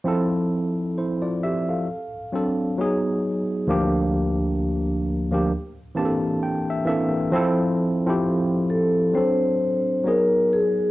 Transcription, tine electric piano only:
0.04 F3 C4 E4 A4
0.98 E4 C5
1.22 F4 D5
1.43 G4 E5
1.69 A4 F5
2.32 F#3 C4 D4 A4
2.77 F#3 B3 D#4 G#4
3.67 D2 F3 A#3 D4 G4
5.30 D2 F3 A#3 D4 G4
5.95 E3 A#3 C4 D4 G4 A5
6.05 A4
6.43 G5
6.70 E5
6.85 E3 A#3 C4 D4 A4 E5
7.32 F3 C4 E4 A4
8.06 F3 C4 E4 G4
9.13 F#3 C4 D4 A4
10.04 F#3 B3 D#4 G#4

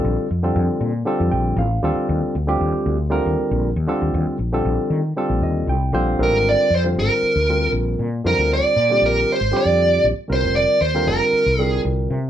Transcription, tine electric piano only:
Already playing: D3 G3 C4 F4 A4
0.43 D3 G3 C4 F4 A4
1.05 D3 G3 C4 F4 A4
1.31 G5
1.59 F5
1.83 D3 G3 C4 F4 A4
2.47 D3 G3 C4 F4 G4
3.10 D3 G3 C4 F4 A#4
3.88 D3 G3 C4 F4 A4
4.53 D3 G3 C4 F4 A4
5.16 D3 G3 C4 F4 A4
5.43 D#5
5.69 G5
5.93 D3 G3 C4 F4 C5 F5
6.19 D3 G3 C4 F4 A#4
6.84 D3 G3 C4 F4 C5
7.49 D3 G3 C4 F4 A#4
8.24 D3 G3 C4 F4 C5
8.89 D3 G3 C4 F4 G4
9.51 D3 G3 C4 F4 G4
10.28 D3 G3 C4 F4 A#4
10.94 D3 G3 C4 F4 A#4
11.59 D3 G3 C4 F4 A#4

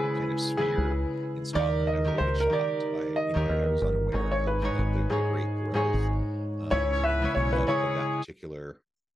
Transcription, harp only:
Already playing: C#3 G#3 E4 B4
0.58 C#3 G#3 E4 B4
1.53 D#3 D#4 G4 A#4
2.05 D#3 D#4 G4 A#4
2.50 D#3 D#4 G4 A#4
3.34 D#3 D#4 G4 A#4
4.12 G#2 G#3 D#4 C#5
4.62 G#2 G#3 D#4 C#5
5.09 G#2 G#3 D#4 C#5
5.74 G#2 G#3 D#4 C#5
6.70 C#3 G#3 E4 C#5
7.22 C#3 G#3 E4 C#5
7.67 C#3 G#3 E4 C#5

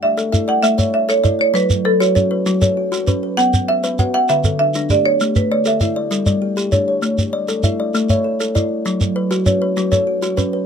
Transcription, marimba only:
0.03 E5
0.49 F#5
0.63 E5
0.94 E5
1.10 C#5
1.41 C#5
1.55 B4
1.85 A4
2.00 C#5
3.37 F#5
3.68 E5
4.14 F#5
4.29 E5
4.59 E5
4.91 D5
5.06 C#5
5.36 B4
5.52 C#5
5.67 E5

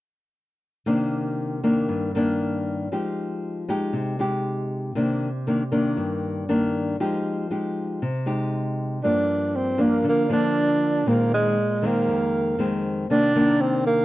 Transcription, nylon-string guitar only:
0.86 C3 D#3 A#3 D4
1.63 D#3 A#3 D4
1.89 G2
2.15 D#3 A#3 D4
2.92 F3 G#3 D#4 G4
3.68 G#3 D#4 G4
3.93 C3
4.19 G#3 D#4 G4
4.95 C3 D#3 A#3 D4
5.47 D#3 A#3 D4
5.72 D#3 A#3 D4
5.97 G2
6.49 D#3 A#3 D4
7.00 F3 G#3 D#4 G4
7.51 G#3 D#4 G4
8.02 C3
8.26 G#3 D#4 G4
9.04 G2 F3 A#3 D4
9.78 F3 A#3 D4
10.04 D3
10.30 F3 A#3 D4
11.06 A#2 D#3 G#3 C4
11.82 D#3 G#3 C4
12.08 F2
12.59 D#3 G#3 C4
13.10 C3 D#3 A#3 D4
13.36 D#3 A#3 D4

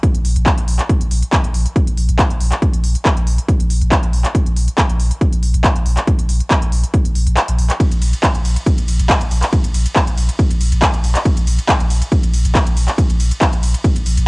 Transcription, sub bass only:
0.15 A#1
0.25 A#1
0.36 A#1
0.58 A#1
0.68 A#1
1.01 A#1
1.11 A#1
1.44 A#1
1.54 A#1
1.87 A#1
1.98 A#1
2.09 A#1
2.31 A#1
2.41 A#1
2.74 A#1
2.84 A#1
3.17 A#1
3.27 A#1
3.60 A#1
3.70 A#1
3.82 A#1
4.03 A#1
4.13 A#1
4.46 A#1
4.56 A#1
4.89 A#1
5.00 A#1
5.33 A#1
5.43 A#1
5.54 A#1
5.76 A#1
5.86 A#1
6.19 A#1
6.29 A#1
6.62 A#1
6.72 A#1
7.05 A#1
7.15 A#1
7.27 A#1
7.48 A#1
7.59 A#1
7.91 A#1
8.02 A#1
8.35 A#1
8.45 A#1
8.78 A#1
8.88 A#1
8.99 A#1
9.21 A#1
9.31 A#1
9.64 A#1
9.74 A#1
10.07 A#1
10.18 A#1
10.51 A#1
10.61 A#1
10.72 A#1
10.94 A#1
11.04 A#1
11.37 A#1
11.47 A#1
11.80 A#1
11.90 A#1
12.23 A#1
12.33 A#1
12.45 A#1
12.66 A#1
12.76 A#1
13.09 A#1
13.20 A#1
13.53 A#1
13.63 A#1
13.96 A#1
14.06 A#1
14.17 A#1

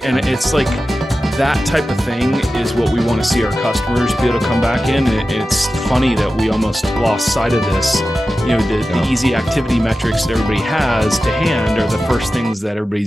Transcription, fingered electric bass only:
0.13 G2
0.44 G1
0.67 G1
0.78 B1
1.12 D2
1.44 D2
1.55 G1
1.90 G2
2.21 G2
2.43 D2
2.56 C2
2.78 D2
3.10 D2
3.31 G1
3.75 G1
4.09 B1
4.19 C2
4.41 E2
4.74 D2
5.07 G1
5.51 G1
5.85 G1
5.96 A1
6.17 A1
6.52 A1
6.83 G1
7.27 G1
7.61 G2
7.71 C2
7.94 E2
8.27 A1
8.59 G1
9.03 G1
9.36 E2
9.47 A1
9.68 B1
9.91 A1
10.12 G1
10.35 G1
10.79 G1
11.13 B1
11.23 C2
11.43 E2
11.78 E2
12.10 G1

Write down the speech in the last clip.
And it's like that type of thing is what we want to see our customers be able to come back in. And it's funny that we almost lost sight of this you know the, yeah. the easy activity metrics that everybody has to hand are the first things that everybody